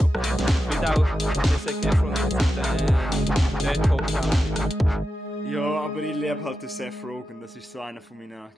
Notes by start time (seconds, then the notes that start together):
Already playing: G#3 G#4 D#5 D#6, downlifter
0.00 kick, closed hi-hat
0.15 B1, cross-stick
0.24 closed hi-hat, open hi-hat
0.39 B1, snare, closed hi-hat
0.48 kick, snare, closed hi-hat
0.71 cross-stick, closed hi-hat, open hi-hat
0.87 G#1, closed hi-hat
0.96 G#1, kick, closed hi-hat
1.20 open hi-hat
1.35 F#1, closed hi-hat
1.44 kick, snare, closed hi-hat
1.68 cross-stick, open hi-hat
1.83 G#1, closed hi-hat
1.92 kick, closed hi-hat
2.06 B1
2.16 open hi-hat
2.31 B1, closed hi-hat
2.40 kick, cross-stick, snare, closed hi-hat
2.64 cross-stick, open hi-hat
2.79 G#1, closed hi-hat
2.88 kick, closed hi-hat
3.12 snare, open hi-hat
3.27 F#1, closed hi-hat
3.36 kick, snare, closed hi-hat
3.51 F#1
3.60 open hi-hat
3.75 G#1, closed hi-hat
3.84 kick, closed hi-hat
3.99 G#1, cross-stick
4.08 open hi-hat
4.23 G#1, snare, closed hi-hat
4.32 kick, snare, closed hi-hat
4.56 G#1, cross-stick, open hi-hat
4.71 closed hi-hat
4.80 G#1 G#3, kick
4.89 G#4
4.96 D#5
5.02 D#6